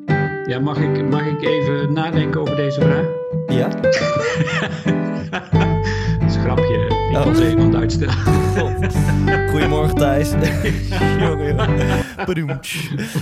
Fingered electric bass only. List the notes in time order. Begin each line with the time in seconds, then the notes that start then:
5.53 G1
6.04 A1
6.21 G1
6.89 G1
7.57 A1
7.92 F#1
8.26 G1
8.77 F#1
8.94 G1
9.63 G1
10.31 F#1
10.65 G1
11.50 A1
11.68 G1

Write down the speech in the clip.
Ja, mag ik, mag ik even nadenken over deze vraag? Ja? Grapje. Ik Oh. was even aan het uitstellen. God. Goedemorgen Thijs. jongen, jongen. Bedoemtsch.